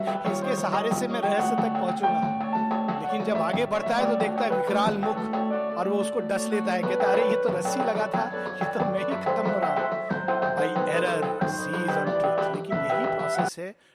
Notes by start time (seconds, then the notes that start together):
Already playing: D2 B2 G3 D4 F#4 E5
0.07 G4 B4 E5, pandeiro, tamborim, shaker, surdo
0.24 D#2 D#3 G3 C#4 D#4 F4 G4 C#5, pandeiro, tamborim, shaker, surdo
0.29 C#5 D#5
0.42 G4 C5 C#5 D#5, pandeiro, shaker
0.57 G3 C#4 F4 C#5, pandeiro, surdo
0.72 A#1 G4 C#5 D#5, pandeiro, shaker
0.91 A#1 A#2 G3 C#4 F4, pandeiro, tamborim, shaker, surdo
1.09 G4 C#5 D#5, pandeiro, shaker
1.23 D#4 G4 C#5 D#5 G5, pandeiro, shaker, surdo
1.37 D#2 A3 C#4 F#4 G4 C#5 D#5 F#5, pandeiro, tamborim, shaker, surdo
1.57 D2 D3 F#4 A4 C#5 D5, pandeiro, tamborim, shaker, surdo
1.74 A4 C#5 D5, pandeiro, tamborim, shaker
1.88 pandeiro, tamborim
2.03 A1 A3 C#4 A4 C#5 D5 G5, pandeiro, shaker, surdo
2.22 D2 A2 F#4 A4 C#5 D5, pandeiro, shaker, surdo
2.41 A4 C#5 D5, pandeiro, tamborim, shaker
2.53 A3 C#4 F#4 A5, muted cavaquinho stroke, pandeiro
2.71 A4 C#5 D5, pandeiro, tamborim, shaker, surdo
2.88 D2 D3 F#4 A4 C#5 D5, pandeiro, tamborim, shaker, surdo
3.04 F#5, pandeiro, shaker
3.08 A4 C#5 D5
3.20 A3 C#4 F#4, pandeiro, shaker, surdo
3.34 A1 A4 C#5 D5 E5, pandeiro, shaker
3.53 A2 A3 C#4 F#4, pandeiro, tamborim, shaker, surdo
3.71 A4 C#5 D5, pandeiro, shaker
3.83 F#4 E5, pandeiro, surdo
3.87 A4 C#5 D5
3.98 D2 D5, pandeiro, tamborim, shaker, surdo
4.02 A3 C#4 F#4 A4 C#5 D5
4.20 D2 D3 A3 C#4 F#4 A4 C#5, pandeiro, tamborim, shaker, surdo
4.25 D5
4.36 C#5 D5, pandeiro, tamborim, shaker
4.40 A4 C#5
4.50 B4, muted cavaquinho stroke, pandeiro, tamborim, shaker
4.67 A1 A3 C#4 F#4 A4 C#5 D5, pandeiro, shaker, surdo
4.85 D2 A2 F#4 A4 C#5 D5, pandeiro, shaker, surdo
5.03 A4 C#5 D5, pandeiro, tamborim, shaker
5.16 A3 C#4 F#4 A4, muted cavaquinho stroke, pandeiro
5.33 A4 C#5 D5, pandeiro, tamborim, shaker, surdo
5.50 D3 F#4 A4 C#5 D5
5.70 A4 D5
5.84 A3 C#4 F#4
6.00 A4 D5
6.17 A2 A3 F#4
6.36 A4 C#5 D5
6.51 F#4 A4 C#5 D5
6.65 D4 A4 C#5 D5
6.83 B1 B3 D4 A4 B4 D5, pandeiro, shaker, surdo
7.00 A4 B4 D5, pandeiro, tamborim, shaker
7.14 D4 A4 B4 C#5 D5, pandeiro, tamborim
7.29 muted cavaquinho stroke, pandeiro, shaker
7.48 B1 F#3 D4 A4 B4 D5, pandeiro, shaker, surdo
7.65 D4 A4 B4 C#5 D5, pandeiro, tamborim, shaker
7.80 pandeiro, tamborim
7.95 D4 A4 B4 C#5 D5, pandeiro, shaker
8.14 F#2 B3 D4 A4 B4 C#5 D5, pandeiro, tamborim, shaker, surdo
8.31 D4 A4 B4 C#5 D5, pandeiro, shaker
8.46 muted cavaquinho stroke, pandeiro
8.61 A4 B4 D5, pandeiro, tamborim, shaker
8.79 F#2 F#3 D4 A4 D5, pandeiro, tamborim, shaker, surdo
8.97 A4 B4 D5, pandeiro, shaker
9.10 F#2 D4 A4 B4 D5 E5, pandeiro, shaker
9.26 E4 A4 B4 C5 D5, pandeiro, tamborim, shaker
9.44 F#1 F#3 E4 A4 C5 F#5, pandeiro, shaker, surdo
9.62 A4 C5 F#5, pandeiro, tamborim, shaker
9.76 E4 A4 C5 F#5, pandeiro, tamborim, shaker
9.92 muted cavaquinho stroke, pandeiro, shaker
10.09 A#1 F#3 E4 A4 C5 F#5, pandeiro, shaker, surdo
10.27 E4 A4 C5 F#5, pandeiro, tamborim, shaker
10.41 C5, pandeiro, tamborim, shaker, surdo
10.57 D#4 A4 C5 F#5, pandeiro, shaker
10.75 B1 B3 D#4 A4 B4 D#5, pandeiro, tamborim, shaker, surdo
10.92 D#4 A4 B4 C5 D#5, pandeiro, shaker
11.07 A4, muted cavaquinho stroke, pandeiro
11.22 A4 B4 D#5, pandeiro, tamborim, shaker
11.40 F#2 F#3 D#4 A4 C5, pandeiro, tamborim, shaker, surdo
11.58 A4 B4 D#5, pandeiro, shaker
11.73 B1 D#4 A4 B4 D#5, pandeiro, shaker
11.88 D4 G4 A4 B4 D#5, pandeiro, tamborim, shaker
12.05 E2 E3 D4 G4 B4 D5, pandeiro, shaker, surdo
12.09 E5
12.24 G4 B4 E5, pandeiro, tamborim, shaker
12.38 D4 G4 B4 E5, pandeiro, tamborim, shaker
12.53 muted cavaquinho stroke, pandeiro, shaker
12.71 E2 B2 D4 G4 B4 E5, pandeiro, shaker, surdo
12.75 E5
12.90 D4 G4 B4 E5, pandeiro, tamborim, shaker
13.04 pandeiro, tamborim, surdo
13.19 G4 B4 E5, pandeiro, shaker
13.35 B1 D4 G4 B4 F#5, pandeiro, tamborim, shaker, surdo
13.39 E3 D4 G4 B4 E5